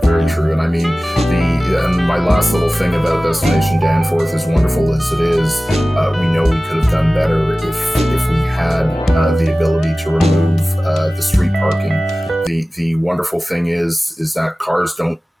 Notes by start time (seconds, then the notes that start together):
0.02 E2 E3 G3 B3 D4 F#4 G4 E5, kick, closed hi-hat
0.79 closed hi-hat
0.84 A4
1.03 D5
1.16 B1 E3 B3 D4 G4, snare, closed hi-hat
1.22 G4
1.40 E4
1.60 A4
1.79 D5
1.92 closed hi-hat
1.98 G4
2.16 E4
2.29 A1 A2 G3 B3 C4 E4 G4, kick, closed hi-hat
2.35 A4
2.54 D5
2.73 G4
2.92 E4
3.06 closed hi-hat
3.10 E4
3.42 G1 A2 G3 C4 E4 G5, snare, closed hi-hat
3.82 A5
4.01 G5
4.19 E5, closed hi-hat
4.56 B1 B2 F#3 A3 D#4 F#4 D#5, kick, closed hi-hat
5.00 D#5
5.32 closed hi-hat
5.37 B4
5.69 G1 B2 F#3 A3 D#4, snare, closed hi-hat
5.76 D#5
6.13 B4
6.45 kick, closed hi-hat
6.51 A4
6.82 A1, kick, closed hi-hat
6.88 D#4
7.26 A4
7.58 A4, closed hi-hat
7.95 B1 B2 F#3 A3 D#4, snare, closed hi-hat
8.70 closed hi-hat
8.79 A3 B3
8.84 C4 D4
8.90 E4 F4
8.95 G4 A4
9.00 B4 C5
9.06 E2 E3 B3 D4 G4 B4 D5 F#5, kick, ride
9.46 D5, ride
9.83 E5, ride
10.20 F#2 E3 B3 D4 G4, snare, ride
10.58 ride
10.96 ride
11.34 G2, kick, ride
11.54 E5
11.71 ride
11.91 E5
12.09 ride
12.30 B4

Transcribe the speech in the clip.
Very yeah. true. And I mean the and my last little thing about Destination Danforth, as wonderful as it is, uh, we know we could have done better if if we had uh, the ability to remove uh, the street parking. Yeah. The the wonderful thing is is that cars don't